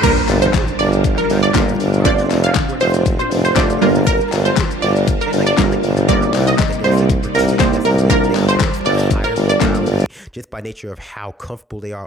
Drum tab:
CC |x---------------|----------------|----------------|----------------|
HH |x-o-x-o-x-o-x-o-|x-o-x-o-x-o-x-o-|x-o-x-o-x-o-x-o-|x-o-x-o-x-o-x-o-|
SH |xxxxxxxxxxxxxxxx|xxxxxxxxxxxxxxxx|xxxxxxxxxxxxxxxx|xxxxxxxxxxxxxxxx|
CP |--x-x-------x---|--x-x-------x---|--x-x-------x---|--x-x-------x---|
SD |----o-------o---|----o-------o---|----o-------o---|----o-------o---|
BD |o---o---o---o---|o---o---o---o---|o---o---o---o---|o---o---o---o---|

CC |----------------|
HH |x-o-x-o-x-o-x-o-|
SH |xxxxxxxxxxxxxxxx|
CP |--x-x-------x---|
SD |----o-------o---|
BD |o---o---o---o---|